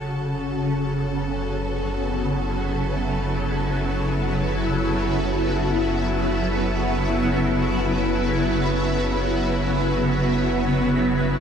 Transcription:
Already playing: F#1 C#3 F#3 C#4 F#4 A4 A5
0.51 B3
1.50 E4

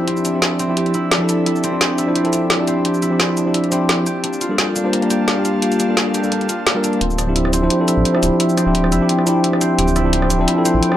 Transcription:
Already playing: F3 C4 D4 E4 G4 E5
0.08 C4 D5, closed hi-hat
0.17 cabasa
0.25 D4, closed hi-hat, cabasa
0.33 F3 C4 D4 E4 G4
0.42 E4, snare, closed hi-hat
0.59 C4, closed hi-hat, cabasa
0.68 F3 C4 D4 E4 G4
0.77 G4, closed hi-hat
0.86 closed hi-hat
0.94 E4, closed hi-hat, cabasa
1.11 D4, snare, closed hi-hat
1.18 F3 C4 D4 E4
1.23 A4
1.29 A4, closed hi-hat, cabasa
1.46 E4, closed hi-hat
1.56 cabasa
1.64 C4, closed hi-hat, cabasa
1.72 F3 C4 D4 E4 G4
1.81 G4, snare, closed hi-hat
1.98 E4, closed hi-hat, cabasa
2.06 F3 C4 D4 E4 C5
2.16 C4, closed hi-hat
2.24 F3 C4 D4 E4 A4, closed hi-hat
2.33 D4, closed hi-hat, cabasa
2.50 E4, snare, closed hi-hat
2.57 F3 C4 D4 E4
2.62 G4
2.67 C4, closed hi-hat, cabasa
2.85 G4, closed hi-hat
2.94 cabasa
3.02 E4, closed hi-hat, cabasa
3.10 F3 C4 D4 E4 G4
3.20 C4, snare, closed hi-hat
3.37 D4, closed hi-hat, cabasa
3.45 F3 C4 D4 E4 G4
3.54 E4, closed hi-hat
3.64 closed hi-hat
3.70 F3 C4 D4 E4 G4, closed hi-hat, cabasa
3.89 G4, snare, closed hi-hat
4.06 A#3 G4 F5 A5, closed hi-hat, cabasa
4.24 D4, closed hi-hat
4.33 cabasa
4.41 F4, closed hi-hat, cabasa
4.49 G3 A#3 D4 F4 A4
4.58 G4, snare, closed hi-hat
4.76 D4, closed hi-hat, cabasa
4.84 G3 A#3 D4 F4 C5
4.93 A#4, closed hi-hat
5.01 G3 A#3 D4 F4 A#4, closed hi-hat
5.10 G4, closed hi-hat, cabasa
5.28 D4, snare, closed hi-hat
5.34 G3 A#3 D4 F4
5.39 G4
5.45 F4, closed hi-hat, cabasa
5.62 G4, closed hi-hat
5.72 closed hi-hat, cabasa
5.80 D4, closed hi-hat, cabasa
5.88 G3 A#3 D4 F4 A4
5.97 A#4, snare, closed hi-hat
6.14 G4, closed hi-hat, cabasa
6.22 G3 A#3 D4 F4 A4, cabasa
6.32 D4, closed hi-hat
6.41 closed hi-hat
6.49 F4, closed hi-hat, cabasa
6.67 A4, snare, closed hi-hat
6.74 G3 A#3 D4 F4 A#4
6.84 D4, closed hi-hat, cabasa
6.93 closed hi-hat
7.01 D1 F3 C4 C5 E5 G5, closed hi-hat
7.10 cabasa
7.18 D4, cross-stick, closed hi-hat, cabasa
7.27 F3 C4 D4 E4 G4
7.36 E4, closed hi-hat
7.45 cross-stick
7.53 C4, closed hi-hat, cabasa
7.62 F3 C4 D4 E4 C5
7.70 G4, closed hi-hat
7.79 F3 C4 D4 E4 A4
7.88 E4, closed hi-hat, cabasa
7.97 A1
8.05 C4, closed hi-hat
8.12 F3 C4 D4 E4, cross-stick
8.17 G4
8.23 D1 D4, closed hi-hat, cabasa
8.40 E4, closed hi-hat
8.49 cabasa
8.57 C4, cross-stick, closed hi-hat, cabasa
8.65 D1 F3 C4 D4 E4 G4
8.75 G4, closed hi-hat
8.84 cross-stick
8.92 F1 E4, closed hi-hat, cabasa
9.00 F3 C4 D4 E4 G4
9.09 C4, closed hi-hat
9.19 cross-stick
9.24 F3 C4 D4 E4, closed hi-hat, cabasa
9.29 G4
9.44 E4, closed hi-hat
9.53 cross-stick
9.61 C4, closed hi-hat, cabasa
9.79 D1 G4, closed hi-hat
9.88 cabasa
9.96 E4, cross-stick, closed hi-hat, cabasa
10.04 F3 C4 D4 E4 G4
10.13 C4, closed hi-hat
10.22 cross-stick
10.30 D4, closed hi-hat, cabasa
10.39 F3 C4 D4 E4 C5
10.48 E4, closed hi-hat
10.56 F3 C4 D4 E4 A4
10.65 C4, closed hi-hat, cabasa
10.74 A1
10.83 G4, closed hi-hat
10.89 F3 C4 D4 E4, cross-stick

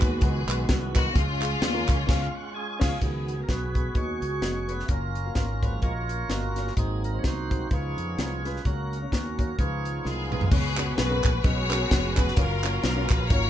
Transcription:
Already playing: D#3 F#3 G#3 B3 F#4 G#4 B4
0.01 D#2, kick, clap, closed hi-hat
0.21 C#2 G#3 B3 D#4 F#4 G#4 B4, kick, closed hi-hat
0.47 B1 G#3 B3 D#4 F#4 B4, clap, closed hi-hat
0.69 C2, kick, snare, closed hi-hat
0.94 G#3 B3 D#4 F#4 A#4, kick, snare, clap, closed hi-hat
1.14 C#2 C#3 G#3 C#4 F4 G#4, kick, closed hi-hat
1.40 C#4 F4 G#4, clap, closed hi-hat
1.61 D#2, snare, closed hi-hat
1.73 C#4 F4 A#4
1.88 C#2 C#5, kick, clap, closed hi-hat
2.07 C#2 C#4 F4 F5, kick, snare, crash
2.35 F#5
2.54 C#4 F4 G#4 G#5
2.79 C#2 C#4 F4 G#4 G#5, kick, snare, crash
3.00 C#2 C#3 D#3 F#3 G#3 B3 C#4 F#4 G#4 C#5, kick, closed hi-hat
3.28 closed hi-hat
3.38 B3 F#4 G#4 A#4
3.43 A#4
3.49 B1 F#4 G#4 B4, kick, snare, closed hi-hat
3.74 B3 F#4 G#4 B4, kick, closed hi-hat
3.94 D#2 B3 F#4 G#4 C#5 D#5, kick, closed hi-hat
4.21 C#2, closed hi-hat
4.41 F1 B3 F#4 G#4 D#5, snare, closed hi-hat
4.68 B3 F#4 G#4 B4 C#5, closed hi-hat
4.80 snare
4.86 F#1 A#3 F4 F#4 C#5 F5, kick, closed hi-hat
4.91 C#4 F4 A#4
5.15 closed hi-hat
5.25 A#3 F4 F#4 A#4
5.35 G#1 A#4, kick, snare, closed hi-hat
5.62 F3 G#3 A#3 F4 F#4 B4 C#5, kick, closed hi-hat
5.82 A#1 A#3 F4 F#4 A#4 C#5 D#5, kick, closed hi-hat
6.09 closed hi-hat
6.28 G1 A#3 C#4 F4 F#4 D#5, snare, closed hi-hat
6.56 A#3 F4 F#4 C#5, snare, closed hi-hat
6.67 snare
6.76 G#1 G#2 F#3 G#3 A#3 C4 D#4 F#4 G#4 C5, kick, closed hi-hat
7.04 A#4, closed hi-hat
7.12 G#3 D#4 F#4 C5
7.19 C#5
7.24 C2 D#4 F#4 C5, kick, snare, closed hi-hat
7.49 G#3 D#4 F#4 C5, kick, closed hi-hat
7.70 C#2 C#3 F3 G#3 B3 C#4 D#4 F4 G#4 B4 C#5, kick, closed hi-hat
7.97 F2, closed hi-hat
8.17 C2 G#3 C#4 F4 C#5, snare, closed hi-hat
8.44 G#3 C#4 F4 B4, snare, closed hi-hat
8.56 snare
8.64 C#2 C#3 F#3 A#3 C#4 F#4 A#4 C#5, kick, closed hi-hat
8.93 closed hi-hat
9.01 A#3 C#4 F#4 C#5
9.12 D#2 C#4 F#4 A#4, kick, snare, closed hi-hat
9.38 A#3 C#4 F#4 C#5, kick, closed hi-hat
9.57 C#2 C#3 F3 G#3 B3 C#4 D#4 F4 G#4 B4 C#5, kick, closed hi-hat
9.85 closed hi-hat
10.04 C2 G#3 B3 C#4 F4 G#4 A#4, snare
10.31 G#3 C#4 F4 B4, mid tom
10.41 floor tom
10.51 C#2 C#3 G#3 B3 C#4 F#4 G#4 B4 C#5, kick, crash
10.77 B3 C#4 F#4 G#4 C#5, clap, closed hi-hat
10.98 B1 F#4 G#4 B4, snare, closed hi-hat
11.09 B3 C#4 F#4 G#4 A#4
11.24 A#1, kick, clap, closed hi-hat
11.44 B1 B3 C#4 F#4 G#4 C#5 D#5, kick, closed hi-hat
11.69 B3 C#4 F#4 G#4 A#4, clap, closed hi-hat
11.91 F1, kick, snare, closed hi-hat
12.16 B3 C#4 F#4 G#4 B4, kick, clap, closed hi-hat
12.28 snare
12.36 F#1 F#3 A#3 C#4 F4 F#4 G#4 A#4 C#5 F5, kick, closed hi-hat
12.44 A#4
12.63 A#3 C#4 F4 F#4 C#5, clap, closed hi-hat
12.83 B1 A#4, snare, closed hi-hat
12.96 A#3 C#4 F4 F#4 C#5
13.10 A#1 B4, kick, clap, closed hi-hat
13.28 G#1 A#3 C#4 F4 F#4 A#4 C#5, kick, closed hi-hat

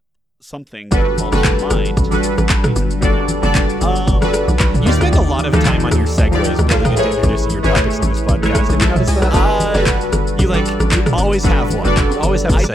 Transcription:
0.91 G1 G3 D4 F#4 A4 B4, kick, shaker
1.18 high conga, shaker
1.32 F#1 G3 D4 F#4 A4 B4, cross-stick, high conga, shaker
1.44 kick, clap, low conga, shaker
1.59 shaker
1.70 G1, cross-stick, high conga, shaker
1.85 shaker
1.97 A1, kick, low conga, shaker
2.11 G3 D4 F#4 A4 B4, high conga, shaker
2.23 shaker
2.38 A1, cross-stick, high conga, shaker
2.49 kick, clap, shaker
2.64 cross-stick, mid tom, shaker
2.76 G1, shaker
2.90 shaker
3.01 G1 G3 D4 F#4 A4 D5, kick, shaker
3.28 high conga, shaker
3.42 F#1 G3 D4 F#4 A4 D5, high conga, shaker
3.55 kick, clap, low conga, shaker
3.69 shaker
3.81 G1, high conga, shaker
3.96 shaker
4.07 G1, kick, low conga, shaker
4.21 G3 D4 F#4 A4 B4, cross-stick, high conga, shaker
4.34 cross-stick, shaker
4.48 B1, high conga, shaker
4.60 B1, kick, clap, shaker
4.74 mid tom, shaker
4.85 D#2 D#3 D#4 F4 G4 D5, shaker
5.01 D2, cross-stick, shaker
5.13 D#2, kick, shaker
5.39 high conga, shaker
5.52 D2 F3 D#4 F4 G4 A4, cross-stick, high conga, shaker
5.65 kick, clap, low conga, shaker
5.80 shaker
5.91 D#2, cross-stick, high conga, shaker
6.06 shaker
6.18 D2, kick, low conga, shaker
6.32 F3 D#4 F4 G4 D5, high conga, shaker
6.44 D5 G5, shaker
6.59 D2, cross-stick, high conga, shaker
6.70 C5 F5, kick, clap, shaker
6.85 A#4 D#5, cross-stick, mid tom, shaker
6.96 A1 A3 E4 G#4 B4 C#5, shaker
7.12 shaker
7.23 A1, kick, low conga, shaker
7.38 shaker
7.49 high conga, shaker
7.63 G#1 A3 E4 G#4 B4 C#5, high conga, shaker
7.76 kick, clap, low conga, shaker
7.91 shaker
8.02 A1, high conga, shaker
8.17 shaker
8.29 A1, kick, low conga, shaker
8.42 G#3 A3 E4 B4 C#5, cross-stick, high conga, shaker
8.55 kick, cross-stick, shaker
8.69 B1, high conga, shaker
8.81 B1 B4 E5 A5, kick, clap, shaker
8.96 mid tom, shaker
9.07 C#2 D#5 G#5, open hi-hat, shaker
9.22 B1 B4 E5, cross-stick, shaker
9.33 G1 G3 D4 F#4 A4 B4, kick, shaker
9.60 high conga, shaker
9.74 F#1 G3 D4 F#4 A4 B4, cross-stick, high conga, shaker
9.86 kick, clap, low conga, shaker
10.01 shaker
10.13 G1, cross-stick, high conga, shaker
10.27 shaker
10.39 A1, kick, low conga, shaker
10.52 G3 D4 F#4 A4 D5, high conga, shaker
10.65 shaker
10.79 A1, cross-stick, high conga, shaker
10.91 kick, clap, shaker
11.06 cross-stick, mid tom, shaker
11.18 G1, shaker
11.33 shaker
11.43 G1 G3 D4 F#4 A4 B4, kick, shaker
11.70 high conga, shaker
11.84 F#1 G3 D4 F#4 A4 D5, high conga, shaker
11.97 kick, clap, low conga, shaker
12.12 shaker
12.23 G1, high conga, shaker
12.38 shaker
12.50 G1, kick, low conga, shaker
12.64 A5 D6, cross-stick, high conga, shaker

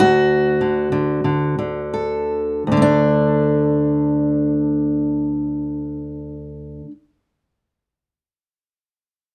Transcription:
0.00 D2 F#4
0.61 D3
0.92 D3
1.24 D3
1.59 D3
1.94 A4
2.67 D2
2.72 D3
2.77 A3
2.82 D4

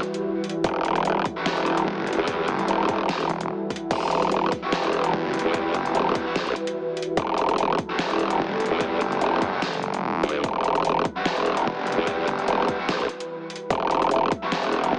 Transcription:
Already playing: E3 G3 E4 F#4 B4
0.03 closed hi-hat
0.14 closed hi-hat
0.44 closed hi-hat
0.49 closed hi-hat
0.64 E1 A4, kick, closed hi-hat
0.85 closed hi-hat
0.96 closed hi-hat
1.05 E1, closed hi-hat
1.25 kick, closed hi-hat
1.36 G3 B3 E4 F#4
1.46 E1, snare, closed hi-hat
1.57 closed hi-hat
1.66 closed hi-hat
1.77 closed hi-hat
1.87 E1
1.98 F#1
2.07 closed hi-hat
2.13 closed hi-hat
2.18 E2
2.27 kick, closed hi-hat
2.48 F#1, closed hi-hat
2.59 closed hi-hat
2.68 E1, closed hi-hat
2.89 E1, kick, closed hi-hat
3.09 snare, closed hi-hat
3.20 closed hi-hat
3.29 E1, closed hi-hat
3.41 closed hi-hat
3.70 kick, closed hi-hat
3.76 closed hi-hat
3.91 E1 B4, kick, closed hi-hat, crash
4.11 closed hi-hat
4.22 closed hi-hat
4.32 E1, closed hi-hat
4.52 kick, closed hi-hat
4.63 G3 B3 E4 F#4
4.72 E1, snare, closed hi-hat
4.84 closed hi-hat
4.93 closed hi-hat
5.04 closed hi-hat
5.13 E1
5.24 F#1
5.34 closed hi-hat
5.39 closed hi-hat
5.45 E2
5.54 kick, closed hi-hat
5.74 F#1, closed hi-hat
5.86 closed hi-hat
5.95 E1, closed hi-hat
6.15 kick, closed hi-hat
6.26 G3 B3 E4 F#4
6.36 B1, snare, closed hi-hat
6.47 closed hi-hat
6.56 closed hi-hat
6.67 closed hi-hat
6.97 closed hi-hat
7.02 closed hi-hat
7.17 E1 A4, kick, closed hi-hat
7.38 closed hi-hat
7.49 closed hi-hat
7.58 E1, closed hi-hat
7.78 kick, closed hi-hat
7.89 G3 B3 E4 F#4
7.99 E1, snare, closed hi-hat
8.10 closed hi-hat
8.19 closed hi-hat
8.30 closed hi-hat
8.40 E1
8.51 F#1
8.60 closed hi-hat
8.66 closed hi-hat
8.71 E2
8.81 kick, closed hi-hat
9.01 F#1, closed hi-hat
9.12 closed hi-hat
9.21 E1, closed hi-hat
9.42 F#1, kick, closed hi-hat
9.52 G3 B3 E4 F#4
9.62 snare, closed hi-hat
9.73 closed hi-hat
9.83 closed hi-hat
9.94 closed hi-hat
10.03 E1
10.23 D2, closed hi-hat
10.29 closed hi-hat
10.44 E1 B4, kick, closed hi-hat
10.64 closed hi-hat
10.75 closed hi-hat
10.85 E1, closed hi-hat
11.05 kick, closed hi-hat
11.16 G3 B3 E4 F#4
11.26 E1, snare, closed hi-hat
11.37 closed hi-hat
11.46 closed hi-hat
11.57 closed hi-hat
11.66 E1
11.78 F#1
11.87 closed hi-hat
11.92 closed hi-hat
11.98 E2
12.07 kick, closed hi-hat
12.28 F#1, closed hi-hat
12.39 closed hi-hat
12.48 E1, closed hi-hat
12.68 kick, closed hi-hat
12.79 G3 B3 E4 F#4
12.89 B1, snare, closed hi-hat
13.00 closed hi-hat
13.09 closed hi-hat
13.20 closed hi-hat
13.50 closed hi-hat
13.56 closed hi-hat
13.70 E1 E5, kick, closed hi-hat
13.91 closed hi-hat
14.02 closed hi-hat
14.11 E1, closed hi-hat
14.32 kick, closed hi-hat
14.42 G3 B3 E4 F#4
14.52 E1, snare, closed hi-hat
14.63 closed hi-hat
14.72 closed hi-hat
14.84 closed hi-hat
14.93 E1

